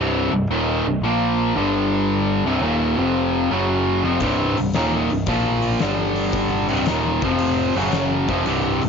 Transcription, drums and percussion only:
4.20 kick, open hi-hat
4.57 open hi-hat
4.74 snare, open hi-hat
5.10 open hi-hat
5.26 kick, open hi-hat
5.62 open hi-hat
5.79 snare, open hi-hat
6.16 open hi-hat
6.32 kick, open hi-hat
6.69 open hi-hat
6.86 snare, open hi-hat
7.22 kick, open hi-hat
7.39 open hi-hat
7.75 open hi-hat
7.92 snare, open hi-hat
8.28 kick, open hi-hat
8.46 open hi-hat
8.82 open hi-hat

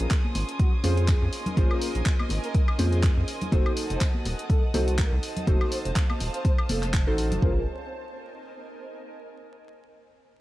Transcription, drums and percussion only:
0.11 kick, clap, closed hi-hat
0.24 high conga
0.35 open hi-hat, muted conga
0.49 closed hi-hat
0.59 kick, closed hi-hat
0.84 open hi-hat, muted conga, high conga
0.97 closed hi-hat
1.08 kick, clap, closed hi-hat
1.33 open hi-hat
1.46 closed hi-hat, low conga
1.57 kick, closed hi-hat, high conga
1.71 high woodblock
1.81 open hi-hat
1.95 closed hi-hat
2.06 kick, clap, closed hi-hat
2.19 high conga, high woodblock
2.29 open hi-hat, muted conga
2.44 closed hi-hat
2.55 kick, closed hi-hat
2.68 high woodblock
2.79 open hi-hat, high conga
2.93 closed hi-hat
3.03 kick, clap, closed hi-hat
3.28 open hi-hat
3.41 closed hi-hat, low conga
3.52 kick, closed hi-hat, high conga
3.66 high woodblock
3.77 open hi-hat
3.90 closed hi-hat
4.01 kick, clap, closed hi-hat
4.14 high conga
4.25 open hi-hat, muted conga
4.39 closed hi-hat
4.50 kick, closed hi-hat
4.74 open hi-hat, muted conga, high conga
4.88 closed hi-hat
4.98 kick, clap, closed hi-hat
5.23 open hi-hat
5.37 closed hi-hat, low conga
5.47 kick, closed hi-hat, high conga
5.61 high woodblock
5.72 open hi-hat
5.85 closed hi-hat
5.95 kick, clap, closed hi-hat, muted conga
6.10 high conga, high woodblock
6.20 open hi-hat, muted conga
6.34 closed hi-hat
6.45 kick, closed hi-hat, muted conga
6.58 high woodblock
6.69 open hi-hat, high conga
6.83 clap, closed hi-hat
6.94 kick, clap, closed hi-hat
7.18 open hi-hat
7.32 closed hi-hat, low conga
7.42 kick, floor tom

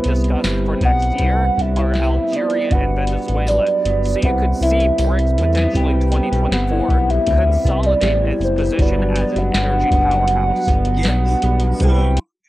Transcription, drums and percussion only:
0.04 closed hi-hat
0.24 closed hi-hat
0.44 snare, closed hi-hat, tambourine
0.81 kick, closed hi-hat
1.02 closed hi-hat
1.19 kick, closed hi-hat
1.58 kick, closed hi-hat
1.76 closed hi-hat
1.94 snare, closed hi-hat, tambourine
2.33 closed hi-hat
2.50 closed hi-hat
2.71 kick, closed hi-hat
3.07 closed hi-hat
3.28 closed hi-hat
3.46 closed hi-hat, tambourine
3.66 closed hi-hat
3.85 closed hi-hat
4.05 closed hi-hat
4.22 kick, closed hi-hat
4.63 closed hi-hat
4.80 closed hi-hat
4.98 closed hi-hat, tambourine
5.19 closed hi-hat
5.38 closed hi-hat
5.55 snare, closed hi-hat
5.75 kick, closed hi-hat
6.12 closed hi-hat
6.33 closed hi-hat
6.52 snare, closed hi-hat
6.88 kick, closed hi-hat
7.10 closed hi-hat
7.26 kick, closed hi-hat
7.65 kick, closed hi-hat
7.83 closed hi-hat
8.02 snare, closed hi-hat
8.41 closed hi-hat
8.58 closed hi-hat
8.79 kick, closed hi-hat
9.15 closed hi-hat
9.36 closed hi-hat
9.54 snare, closed hi-hat
9.91 kick, closed hi-hat
10.11 closed hi-hat
10.28 closed hi-hat
10.67 kick, closed hi-hat
10.85 closed hi-hat
11.03 snare, closed hi-hat
11.42 closed hi-hat
11.60 closed hi-hat
11.80 kick, closed hi-hat
12.17 closed hi-hat

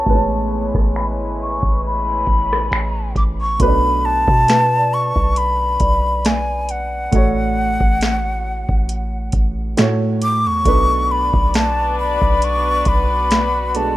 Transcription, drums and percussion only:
0.06 kick, closed hi-hat
0.74 kick, cross-stick
0.95 finger snap, closed hi-hat
1.63 kick
1.83 closed hi-hat
2.27 kick, closed hi-hat
2.53 cross-stick
2.72 finger snap, closed hi-hat
3.16 kick, closed hi-hat
3.60 kick, closed hi-hat
4.28 kick
4.48 snare, closed hi-hat
5.16 kick
5.36 closed hi-hat
5.80 kick, closed hi-hat
6.25 snare, closed hi-hat
6.69 closed hi-hat
7.12 kick, closed hi-hat
7.81 kick
8.01 snare, closed hi-hat
8.69 kick
8.89 closed hi-hat
9.32 kick, closed hi-hat
9.77 snare, closed hi-hat
10.22 closed hi-hat
10.65 kick, closed hi-hat
11.33 kick
11.54 snare, closed hi-hat
12.22 kick
12.42 closed hi-hat
12.85 kick, closed hi-hat
13.31 snare, closed hi-hat
13.75 closed hi-hat

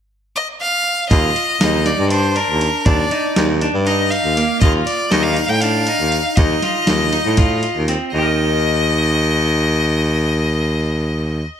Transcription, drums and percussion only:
1.11 kick, closed hi-hat
1.36 closed hi-hat
1.61 snare, closed hi-hat
1.86 snare, closed hi-hat
2.10 closed hi-hat
2.36 closed hi-hat
2.61 closed hi-hat
2.86 kick, closed hi-hat
3.11 closed hi-hat
3.36 snare, closed hi-hat
3.61 closed hi-hat
3.87 closed hi-hat
4.12 closed hi-hat
4.37 closed hi-hat
4.62 kick, closed hi-hat
4.87 closed hi-hat
5.12 snare, closed hi-hat
5.37 closed hi-hat
5.62 closed hi-hat
5.87 closed hi-hat
6.12 closed hi-hat
6.37 kick, closed hi-hat
6.62 snare, closed hi-hat
6.87 snare, closed hi-hat
7.13 closed hi-hat
7.37 kick, closed hi-hat
7.63 closed hi-hat
7.88 closed hi-hat

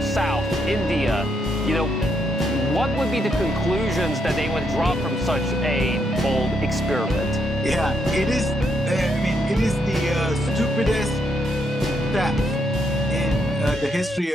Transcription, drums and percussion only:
0.14 open hi-hat
0.50 snare, open hi-hat
1.08 kick, open hi-hat
1.44 open hi-hat
2.02 kick, open hi-hat
2.38 snare, open hi-hat
2.97 open hi-hat
3.33 kick, open hi-hat
3.92 open hi-hat
4.27 snare, open hi-hat
4.86 kick, open hi-hat
5.22 open hi-hat
5.80 kick, open hi-hat
6.16 snare, open hi-hat
6.74 open hi-hat
7.10 kick, open hi-hat
7.69 open hi-hat
8.05 snare, open hi-hat
8.62 kick, open hi-hat
8.99 open hi-hat
9.29 snare
9.56 kick, open hi-hat
9.93 snare, open hi-hat
10.51 open hi-hat
10.86 kick, open hi-hat
11.45 open hi-hat
11.80 snare, open hi-hat
12.38 kick, open hi-hat
12.74 open hi-hat
13.31 kick, open hi-hat
13.67 kick, crash

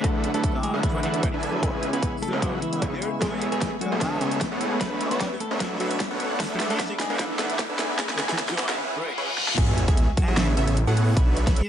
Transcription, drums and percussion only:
0.04 kick, closed hi-hat
0.24 closed hi-hat
0.34 closed hi-hat
0.44 kick, closed hi-hat
0.63 closed hi-hat
0.83 kick, closed hi-hat
1.03 closed hi-hat
1.14 closed hi-hat
1.23 kick, closed hi-hat
1.43 closed hi-hat
1.63 kick, closed hi-hat
1.83 closed hi-hat
1.93 closed hi-hat
2.03 kick, closed hi-hat
2.23 closed hi-hat
2.42 kick, closed hi-hat
2.62 closed hi-hat
2.73 closed hi-hat
2.82 kick, closed hi-hat
3.02 closed hi-hat
3.22 kick, snare, closed hi-hat
3.42 closed hi-hat
3.52 closed hi-hat
3.61 kick, snare, closed hi-hat
3.81 closed hi-hat
4.01 kick, snare, closed hi-hat
4.21 closed hi-hat
4.31 closed hi-hat
4.41 kick, snare, closed hi-hat
4.61 closed hi-hat
4.81 kick, snare, closed hi-hat
5.01 closed hi-hat
5.11 closed hi-hat
5.21 kick, snare, closed hi-hat
5.40 closed hi-hat
5.60 kick, snare, closed hi-hat
5.80 closed hi-hat
5.91 closed hi-hat
6.00 kick, snare, closed hi-hat
6.20 closed hi-hat
6.40 kick, snare, closed hi-hat
6.60 snare, closed hi-hat
6.70 closed hi-hat
6.80 kick, snare, closed hi-hat
6.99 snare, closed hi-hat
7.19 kick, snare, closed hi-hat
7.39 snare, closed hi-hat
7.50 closed hi-hat
7.59 kick, snare, closed hi-hat
7.79 snare, closed hi-hat
7.99 kick, snare, closed hi-hat
8.09 snare
8.19 snare, closed hi-hat
8.29 snare, closed hi-hat
8.38 kick, snare, closed hi-hat
8.49 snare
8.58 snare, closed hi-hat
8.69 snare
9.38 snare
9.48 snare
9.58 kick, closed hi-hat, crash
9.78 closed hi-hat
9.88 kick, closed hi-hat
9.97 closed hi-hat
10.17 kick, closed hi-hat
10.37 snare, closed hi-hat
10.57 closed hi-hat
10.68 closed hi-hat
10.77 closed hi-hat
10.97 closed hi-hat
11.17 kick, closed hi-hat
11.37 closed hi-hat
11.47 kick, snare, closed hi-hat
11.56 closed hi-hat

